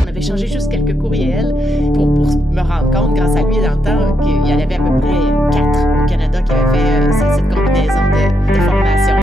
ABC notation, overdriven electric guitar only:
X:1
M:4/4
L:1/16
Q:"Swing 16ths" 1/4=130
K:Gdor
V:1 name="Overdriven electric guitar" clef=bass
z D, G, z D2 D, z2 D, C, D, D3 D,- | D,3 D, z4 C,2 D,3 A, A, z | z D, G, z D2 D, z2 D, C, D, D3 D,- | D,3 D, z4 C,2 D,3 A, D z |
z G, C z G2 G, z2 G, F, G, G3 G, |]